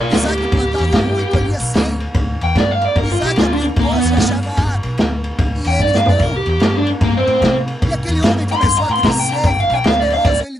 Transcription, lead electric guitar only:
0.00 0.12 F4 medium
0.00 0.12 A#4 medium
0.14 0.25 F4 medium
0.14 0.28 A#4 medium
0.28 1.45 G4 medium
2.44 2.56 G5 medium
2.57 2.71 D5 medium
2.71 2.85 F5 medium
2.85 2.97 D5 medium
2.98 3.10 A#4 medium
3.12 3.25 F4 medium
3.25 3.37 G4 medium
3.39 3.51 F4 medium
3.53 3.64 D4 medium
3.79 3.92 A#3 medium
3.92 4.31 B3 loud
5.67 5.80 G5 loud
5.81 5.93 D5 medium
5.96 6.08 F5 medium
6.09 6.21 D5 medium
6.23 6.36 A#4 medium
6.36 6.48 G4 medium
6.50 6.61 G4 medium
6.63 6.75 G4 medium
6.76 6.88 D4 medium
7.03 7.17 A#3 loud
7.17 7.55 C4 loud
8.52 8.77 C6 loud
8.78 8.90 A#5 loud
8.92 9.05 C6 medium
9.05 9.19 A#5 loud
9.19 9.31 G5 medium
9.33 9.46 A#5 medium
9.46 9.60 G5 loud
9.60 9.74 F5 medium
9.74 9.85 G5 loud
9.87 10.00 F5 loud
10.00 10.12 D5 loud
10.14 10.26 F5 medium
10.27 10.39 D5 loud
10.40 10.46 A#4 medium

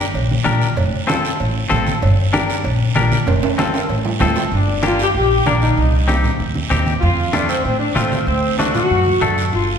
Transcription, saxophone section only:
4.54 4.82 D4 medium
4.85 4.99 F4 medium
5.02 5.08 G4 medium
5.16 5.45 G4 loud
5.46 5.53 D4 medium
5.62 6.06 D#4 medium
7.00 7.30 F4 medium
7.33 7.49 D4 medium
7.48 7.63 C4 medium
7.64 7.79 C4 medium
7.79 7.94 D4 medium
7.96 8.25 C4 medium
8.27 8.56 C4 medium
8.57 8.74 D4 medium
8.74 9.33 F#4 medium
9.53 9.78 F4 medium

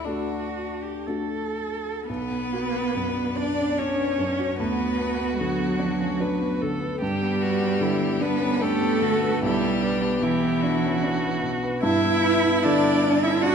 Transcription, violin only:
0.05 1.07 D4 soft
2.09 3.37 B4 medium
3.36 3.80 D5 medium
3.78 4.58 C#5 medium
4.59 5.38 B4 medium
5.39 6.59 F#4 soft
7.01 8.23 G4 medium
8.22 8.63 B4 medium
8.62 9.43 A4 medium
9.44 10.25 G4 medium
10.23 11.42 E4 medium
11.83 12.65 E5 medium
12.63 13.25 D5 medium
13.23 13.44 E5 medium
13.42 13.54 F#5 medium

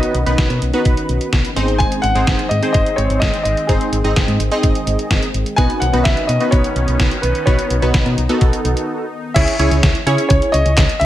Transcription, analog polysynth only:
0.00 0.19 B3 medium
0.00 0.19 D#4 medium
0.00 0.19 F#4 medium
0.00 0.19 B4 medium
0.26 0.64 B3 medium
0.26 0.64 D#4 medium
0.26 0.64 F#4 medium
0.26 0.64 B4 medium
0.74 1.50 B3 medium
0.74 1.50 D#4 medium
0.74 1.50 F#4 medium
0.74 1.50 B4 medium
1.56 2.04 C4 medium
1.56 2.04 D#4 medium
1.56 2.04 G#4 medium
1.56 2.04 C5 loud
2.15 2.53 C4 medium
2.15 2.53 D#4 medium
2.15 2.53 G#4 medium
2.15 2.53 C5 medium
2.63 3.39 C4 medium
2.63 3.39 D#4 medium
2.63 3.39 G#4 medium
2.63 3.39 C5 medium
3.69 3.97 C4 medium
3.69 3.97 D#4 medium
3.69 3.97 G#4 medium
3.69 3.97 C5 medium
4.04 4.42 C4 medium
4.04 4.42 D#4 medium
4.04 4.42 G#4 medium
4.04 4.42 D#5 medium
4.52 5.28 C4 medium
4.52 5.28 D#4 medium
4.52 5.28 G#4 medium
4.52 5.28 D#5 loud
5.58 5.86 B3 medium
5.58 5.86 D#4 medium
5.58 5.86 F#4 medium
5.58 5.86 B4 medium
5.93 6.31 B3 medium
5.93 6.31 D#4 medium
5.93 6.31 F#4 medium
5.93 6.31 B4 medium
6.41 7.17 B3 medium
6.41 7.17 D#4 medium
6.41 7.17 F#4 medium
6.41 7.17 B4 medium
7.47 7.75 B3 medium
7.47 7.75 D#4 medium
7.47 7.75 F#4 medium
7.47 7.75 B4 medium
7.82 8.20 B3 medium
7.82 8.20 D#4 medium
7.82 8.20 F#4 medium
7.82 8.20 B4 medium
8.29 9.05 B3 medium
8.29 9.05 D#4 medium
8.29 9.05 F#4 medium
8.29 9.05 A4 loud
9.36 9.55 C#4 medium
9.36 9.55 E4 medium
9.36 9.55 G#4 medium
9.36 9.55 C#5 medium
9.59 9.97 C#4 medium
9.59 9.97 E4 medium
9.59 9.97 G#4 medium
9.59 9.97 C#5 medium
10.07 10.83 C#4 medium
10.07 10.83 E4 medium
10.07 10.83 G#4 medium
10.07 10.83 C#5 loud

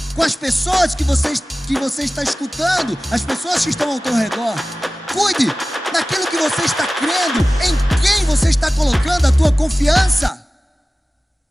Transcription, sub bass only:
0.00 0.18 F#1 medium
0.47 0.69 F#1 loud
0.73 0.95 F#1 medium
0.99 1.21 C#2 loud
1.50 1.72 F#1 loud
2.01 2.23 F#1 medium
2.53 2.74 F#1 medium
2.78 3.00 F#1 medium
3.04 3.26 C#2 loud
3.55 3.77 A1 loud
4.06 4.28 A1 medium
4.58 4.80 A1 loud
4.83 5.05 A1 medium
5.09 5.31 E2 loud
5.60 5.82 E1 loud
6.11 6.33 E1 medium
6.63 6.90 E1 medium
6.89 7.10 D1 medium
7.14 7.36 E1 medium
7.66 7.87 F#1 loud
8.17 8.39 F#1 medium
8.68 8.90 F#1 loud
8.94 9.16 F#1 medium
9.19 9.41 C#2 loud
9.71 9.92 F#1 loud
10.22 10.29 F#1 medium

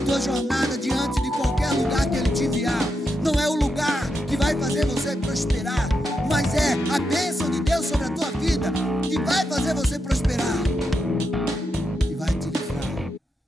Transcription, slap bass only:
0.08 0.38 B1 loud
0.50 0.69 D#2 medium
0.90 1.10 B1 medium
1.44 1.70 F#1 medium
1.70 1.80 F1 medium
1.84 1.94 A1 medium
1.98 2.08 F#1 medium
2.12 2.22 F1 medium
2.25 2.55 E1 loud
2.67 2.86 A1 medium
3.06 3.26 G#1 medium
3.61 3.80 F#1 loud
4.01 4.11 E1 medium
4.14 4.24 G#1 medium
4.28 4.38 G1 medium
4.42 4.72 F#1 loud
4.83 5.02 F#1 medium
5.22 5.50 A1 medium
5.50 5.60 G#1 medium
5.77 5.87 F#1 medium
5.90 6.01 E1 medium
6.17 6.27 G1 medium
6.30 6.41 F#1 medium
6.44 6.54 F1 medium
6.58 6.88 E2 loud
6.98 7.19 F#2 medium
7.40 7.60 E2 medium
7.94 8.14 D#2 medium
8.34 8.48 C#2 medium
8.48 8.58 B1 loud
8.61 8.71 C2 medium
8.74 9.04 B1 loud
9.16 9.36 D#2 medium
9.57 9.77 B1 medium
10.11 10.38 F#1 medium
10.38 10.48 F1 loud
10.51 10.61 A1 medium
10.65 10.75 F#1 medium
10.78 10.88 F1 medium
10.92 11.22 E1 loud
11.33 11.53 A1 medium
11.73 11.93 G#1 medium
12.27 12.47 F#1 medium
12.69 12.79 E1 medium
12.82 12.92 F#1 medium
12.96 13.06 F1 medium

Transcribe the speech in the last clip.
tua jornada diante de qualquer lugar que ele te enviar. Não é o lugar que vai fazer você prosperar, mas é a bênção de Deus sobre a tua vida que vai fazer você prosperar, que vai te livrar